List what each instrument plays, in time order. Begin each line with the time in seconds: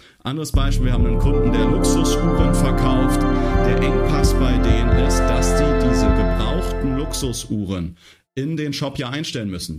0.54 808-style bass D1, analog synth pad F3 C4 D4 A4, synth texture F4 D5 C6
1.00 808-style bass D1
1.24 808-style bass D1
2.39 808-style bass D1, analog synth pad G4
3.54 808-style bass D1
4.23 808-style bass F1, analog synth pad C4 A4 E5, synth texture E5 A5
4.70 808-style bass F1
4.93 808-style bass F1
6.08 808-style bass F1
7.23 808-style bass F1
7.58 808-style bass C2
7.75 808-style bass F1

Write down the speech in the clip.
Anderes Beispiel, wir haben einen Kunden, der Luxusuhren verkauft. Der Engpass bei denen ist, dass die diese gebrauchten Luxusuhren in den Shop ja einstellen müssen.